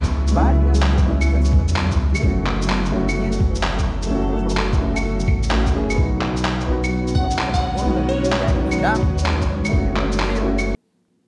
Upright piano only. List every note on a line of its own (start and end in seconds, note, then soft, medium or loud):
0.00 0.32 G#3 medium
0.00 0.36 C#4 medium
0.00 0.40 E4 loud
0.32 1.02 G#3 loud
0.32 1.04 C#4 medium
0.40 1.06 E4 loud
1.04 1.14 G#3 medium
1.04 1.15 C#4 medium
1.04 1.16 E4 medium
2.20 2.90 A3 medium
2.20 2.92 C#4 medium
2.27 2.94 F#4 loud
2.92 3.02 A3 medium
2.92 3.03 C#4 medium
2.92 3.04 F#4 loud
4.07 4.77 A3 medium
4.07 4.79 C#4 medium
4.15 4.81 F#4 loud
4.79 4.89 A3 medium
4.79 4.90 C#4 medium
4.79 4.91 F#4 loud
5.49 5.71 A3 medium
5.49 5.73 C#4 medium
5.53 5.74 F#4 loud
5.72 5.95 A3 loud
5.72 5.96 C#4 medium
5.72 5.97 G#4 loud
5.94 6.64 B3 medium
5.98 6.66 D#4 medium
6.02 6.68 F#4 loud
6.67 6.77 B3 medium
6.67 6.78 D#4 medium
6.67 6.79 F#4 loud
7.81 8.52 B3 medium
7.86 8.54 D#4 medium
7.86 8.56 F#4 loud
8.54 8.64 B3 medium
8.54 8.65 D#4 medium
8.58 8.66 F#4 loud
9.69 10.39 A3 medium
9.73 10.41 C#4 medium
9.73 10.43 F#4 loud
10.41 10.52 A3 medium
10.41 10.53 C#4 medium
10.45 10.54 F#4 loud